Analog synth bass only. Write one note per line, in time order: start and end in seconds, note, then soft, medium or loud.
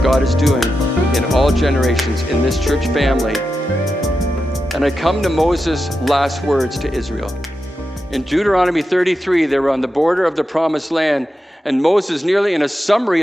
0.00 0.30 C2 medium
0.28 0.52 F2 loud
0.62 0.86 A#1 medium
0.96 1.20 D#2 medium
1.31 2.25 D#2 loud
2.33 2.93 D#2 medium
3.01 3.13 A#1 medium
3.69 3.93 G2 medium
4.03 4.97 D2 loud
5.06 5.75 D2 medium
5.74 6.68 F2 medium
6.76 7.70 C2 loud
7.79 8.39 C2 medium
8.46 8.59 G1 medium
9.15 9.39 D#2 medium
9.49 10.43 C2 medium
10.51 11.21 C2 medium
11.19 11.89 D#2 medium
11.87 12.00 C2 medium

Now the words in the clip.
God is doing in all generations in this church family and I come to Moses' last words to Israel. In Deuteronomy 33, they were on the border of the promised land, and Moses, nearly in a summary